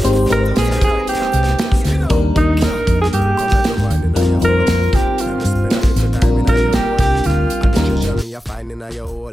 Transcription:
<<
  \new Staff \with { instrumentName = "Alto saxophone" } { \time 4/4 \key bes \mixolydian \tempo 4 = 117 r8 bes'8 aes'8 aes'8 g'4. r8 | r8 ees'8 bes'8. aes'16 g'4. r8 | r8 bes'4 g'8 f'4. r8 | r8 bes'8 g'8 g'8 f'4. r8 | }
  \new Staff \with { instrumentName = "FM electric piano" } { \time 4/4 \key bes \mixolydian <aes c' ees' g' c''>8 <aes c' ees' g' ces''>2 r4. | <g bes d' ees' bes'>8 <g bes d' ees' bes'>2 r4. | <g c' ees' f' bes'>8 <g c' ees' f' bes' c''>2 r4. | <g c' d' f' bes'>8 <g c' d' f' bes'>2 r8 <g des' ees' f' bes'>4 | }
  \new Staff \with { instrumentName = "Fingered electric bass" } { \clef bass \time 4/4 \key bes \mixolydian aes,,8 aes,,8 bes,,8 r4 c,8 r8 d,8 | ees,8 ees,8. r16 f,8 g,8 r8. aes,16 ees,16 e,16 | f,8 f,8 f,8 r4 g,8 r8 a,,8 | bes,,8 bes,,8. r16 c,8 d,8 r8 ees,16 des,16 ges,,16 g,,16 | }
  \new DrumStaff \with { instrumentName = "Drums" } \drummode { \time 4/4 hh8 hh8 <hh sn>8 <hh bd>8 hh16 sn16 hh16 sn16 <hh sn>16 bd16 <hh sn>8 | <hh bd>8 <hh bd>8 <hh sn>8 <hh bd>8 hh8 hh16 bd16 <hh sn>8 hh8 | hh8 hh8 <hh sn>8 <hh bd>8 hh8 hh8 <hh sn>16 bd16 <hh sn>8 | <hh bd>8 <hh bd>8 <hh sn>8 <hh bd>8 hh8 hh16 bd16 <hh sn>8 <hh sn>8 | }
>>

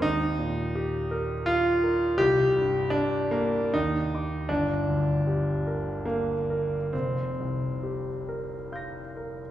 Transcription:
\new Staff \with { instrumentName = "Grand piano" } { \time 3/4 \key f \mixolydian \tempo 4 = 77 << { ees'2 f'4 | g'4 d'8 bes8 ees'4 | d'2 bes4 | c'2 <g''' bes'''>4 | } \\ { ees,8 bes,8 g'8 bes'8 f''8 bes'8 | c,8 g,8 g'8 bes'8 ees,8 <ees'' d'''>8 | g,,8 d,8 g'8 bes'8 f''8 bes'8 | f,,8 c,8 g'8 bes'8 f''8 bes'8 | } >> }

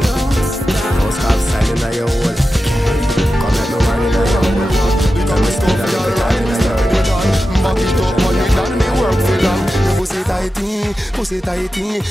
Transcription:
<<
  \new Staff \with { instrumentName = "Analog synth lead" } { \time 4/4 \key g \minor \tempo 4 = 96 r1 | bes'2 bes'4. a'8~ | a'4 r4. e''4. | a'2 a'4. g'8 | }
  \new Staff \with { instrumentName = "Electric grand piano" } { \time 4/4 \key g \minor r8 <c' f' a'>16 r8 <c' f' a'>8. <c' f' a'>8 <c' f' g'>16 r4 r16 | r8 <bes g' a'>16 r8 <bes g' a''>8. <bes g' a''>8. <bes g' a'>16 r8 <bes g' a'>16 r16 | r8 <bes g' a'>16 r8 <bes g' a'>8. <bes g' a'>8. <bes g' a'>16 r8 <bes g' a'>16 r16 | r8 <c' f' a'>16 r8 <c' f' a'>8. <c' f' a'>8. <c' f' a'>16 r8 <c' f' a'>16 r16 | }
  \new Staff \with { instrumentName = "Analog synth pad" } { \time 4/4 \key g \minor <a c' f'>1 | <g bes d' a''>1~ | <g bes d' a''>1 | <a c' f'>1 | }
  \new Staff \with { instrumentName = "Analog synth bass" } { \clef bass \time 4/4 \key g \minor g,16 g,,16 g,,16 r16 g,,16 r16 g,,16 r16 g,,16 r16 g,,16 r4 r16 | g,,16 g,,16 g,,16 r16 g,,16 r16 g,,16 r16 g,,16 r16 g,,16 r16 g,16 r16 g,,16 r16 | g,16 g,,16 g,,16 r16 g,,16 r16 g,,16 r16 g,,16 r16 g,,16 r16 g,,16 r16 g,16 r16 | g,,16 g,,16 g,,16 r16 g,,16 r16 g,,16 r16 g,,16 r16 g,,16 r16 g,16 r16 g,,16 r16 | }
  \new DrumStaff \with { instrumentName = "Drums" } \drummode { \time 4/4 <hh bd>8 hh16 hh16 <hh sn>8 <hh bd>16 hh16 <hh bd sn>8 <hh bd>16 hh16 r8 tommh16 toml16 | <cymc hh bd>8 hh16 hh16 <hh sn>8 <hh bd>16 hh16 <hh bd>8 hh16 hh16 <hh sn>8 hho16 hh16 | <hh bd>8 hh16 hh16 <hh sn>8 hh16 hh16 <hh bd sn>8 <hh bd>16 hh16 <hh sn>8 hho16 hh16 | <hh bd>8 hh16 hh16 <hh sn>8 <hh bd>16 hh16 <hh bd>8 hh16 hh16 <hh sn>8 hho16 hh16 | }
>>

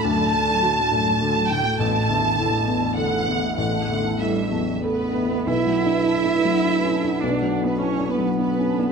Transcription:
<<
  \new Staff \with { instrumentName = "Violin section" } { \time 3/4 \key b \minor \tempo 4 = 103 a''2~ a''8 g''8 | a''2 fis''4 | fis''4 e''4 b'4 | e''2. |
d''8. b'16 cis''8 b'8 b'4 | }
  \new Staff \with { instrumentName = "Marimba" } { \time 3/4 \key b \minor d'16 d''16 a'16 d''16 d'16 r16 d''16 fis'16 d'16 r8 a'16 | a'16 a''16 e''16 a''16 a'16 r16 a''16 d''16 a'16 r16 e''16 e''16 | a'16 a''16 e''16 a''16 a'16 r16 a''16 d''16 a'16 r16 e''16 e''16 | b'16 fis''16 fis''16 b'16 a''16 d''16 b'16 fis''16 r16 b'16 a''16 fis''16 |
b'16 fis''16 fis''16 b'16 a''16 d''16 b'16 fis''16 r16 b'16 a''16 fis''16 | }
  \new Staff \with { instrumentName = "Ambient pad" } { \time 3/4 \key b \minor <d' fis' a'>2. | <d' e' a'>2.~ | <d' e' a'>2. | <d' fis' a'>2.~ |
<d' fis' a'>2. | }
  \new Staff \with { instrumentName = "Felt piano" } { \time 3/4 \key b \minor <d, a,>8 a8 fis'8 a,8 a8 a,8 | a,,8 e,8 e'8 e,8 a8 e,8 | a,,8 a8 e'8 e,8 a8 e,8 | \tuplet 3/2 { b,,8 fis8 d'8 e'8 d'8 fis8 d'8 cis'8 d'8 } |
\tuplet 3/2 { b,,8 fis8 d'8 e'8 d'8 fis8 d'8 cis'8 d'8 } | }
  \new Staff \with { instrumentName = "Cello" } { \clef bass \time 3/4 \key b \minor fis,16 a,16 d16 fis16 d16 a,16 fis,16 a,16 d16 fis16 d16 a,16 | e,16 a,16 d16 e16 d16 a,16 e,16 a,16 d16 e16 d16 a,16 | e,16 a,16 d16 e16 g8 fis8 b4 | e'2. |
d'8. b16 cis'8 b8 b4 | }
>>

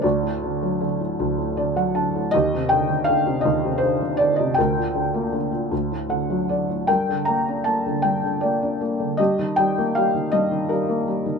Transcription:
<<
  \new Staff \with { instrumentName = "Felt piano" } { \time 6/8 \key g \minor \tempo 4. = 52 << { d''4 r4 d''16 fis''16 a''8 | ees''8 g''8 f''8 ees''8 c''8 d''16 ees''16 | g''4 r4 fis''8 d''8 | g''8 bes''8 a''8 g''8 d''8 r8 |
ees''8 g''8 f''8 ees''8 bes'8 r8 | } \\ { fis'4. r4. | g'4. r4. | bes'4. r4. | bes'4. r4. |
g'4. r4. | } >> }
  \new Staff \with { instrumentName = "Felt piano" } { \clef bass \time 6/8 \key g \minor d,16 a,16 d16 fis16 d16 a,16 d,16 a,16 d16 fis16 d16 a,16 | ees,16 c16 d16 ees16 d16 c16 ees,16 c16 d16 ees16 d16 c16 | d,16 bes,16 d16 bes16 d16 bes,16 d,16 a,16 d16 fis16 d16 a,16 | g,16 d16 bes16 d'16 bes16 d16 g,16 d16 bes16 d'16 bes16 d16 |
g,16 ees16 g16 bes16 g16 ees16 g,16 ees16 g16 bes16 g16 ees16 | }
>>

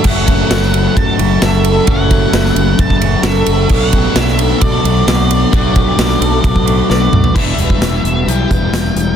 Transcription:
<<
  \new Staff \with { instrumentName = "Lead electric guitar" } { \time 4/4 \key fis \phrygian \tempo 4 = 131 fis''2 a''4 e''4 | fis''2 a''4 e''4 | fis''4 e''4 d''2~ | d''2. d''4 |
e''2 g''2 | }
  \new Staff \with { instrumentName = "Twelve-string acoustic guitar" } { \time 4/4 \key fis \phrygian e'8 fis'8 e'8 fis'4 r8 a'4 | e'8 fis'8 e'8 fis'4 r8 a'4 | fis'8 g'8 fis'8 a'4 r8 b'4 | fis'8 g'8 fis'8 a'4 r8 b'4 |
b'8 e'4 fis'8 g'8 b'4 r8 | }
  \new Staff \with { instrumentName = "Clean electric guitar" } { \time 4/4 \key fis \phrygian <fis, cis e a cis' fis'>2~ <fis, cis e a cis' fis'>8 <fis, cis e a cis' fis'>8 <fis, cis e a cis' fis'>4 | <fis, cis e a cis' fis'>2~ <fis, cis e a cis' fis'>8 <fis, cis e a cis' fis'>8 <fis, cis e a cis' fis'>4 | <b, fis a d' fis'>2~ <b, fis a d' fis'>8 <b, fis a d' fis'>8 <b, fis a d' fis'>4 | <b, fis a d' fis'>2~ <b, fis a d' fis'>8 <b, fis a d' fis'>8 <b, fis a d' fis'>4 |
<e, b, e g d' e'>1 | }
  \new Staff \with { instrumentName = "Overdriven electric guitar" } { \clef bass \time 4/4 \key fis \phrygian <fis, cis fis a cis'>1 | <fis, cis fis a cis'>1 | <b, fis b d'>1 | <b, fis b d'>1 |
<e g b e'>2 <e g b e'>2 | }
  \new Staff \with { instrumentName = "Fingered electric bass" } { \clef bass \time 4/4 \key fis \phrygian fis,,4 fis,,4 fis,8 fis,,8 fis,,4 | fis,,4 fis,,8 fis,,8 r4 fis,,8 fis,,8 | b,,4 b,,4 b,8 b,,8 b,,4 | b,,4 b,,8 b,,8 b,,4 b,,8 b,,8 |
e,,8 e,,8 e,,8 e,,8 b,,8 e,,8 e,,8 e,,8 | }
  \new DrumStaff \with { instrumentName = "Drums" } \drummode { \time 4/4 <cymc bd>8 <bd cymr>8 <cymr sn>16 sn16 cymr8 <bd cymr>8 cymr8 <cymr sn>8 cymr8 | <bd cymr>8 <bd cymr>8 <cymr sn>16 sn16 cymr8 <bd cymr>16 bd16 cymr8 <cymr sn>8 cymr8 | <cymc bd>8 <bd cymr>8 <cymr sn>16 sn16 cymr8 <bd cymr>8 cymr8 <cymr sn>8 cymr8 | <bd cymr>8 <bd cymr>8 <cymr sn>16 sn16 cymr8 <bd cymr>16 bd16 cymr8 sn8 toml16 tomfh16 |
<cymc bd>8 hh16 bd16 <hh sn>8 hh8 hh8 <hh bd>8 <hh sn>8 hh8 | }
>>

